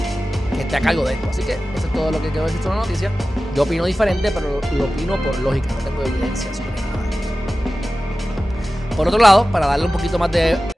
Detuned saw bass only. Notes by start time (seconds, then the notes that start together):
0.00 G1
0.69 A#1
0.97 G1
1.23 G1
2.84 G1
3.55 A#1
3.91 F1
4.09 D#1
5.69 D#1
6.41 G1
6.68 D#1
6.94 D#1
8.55 D#1
9.27 G1
9.54 D#1
9.81 G1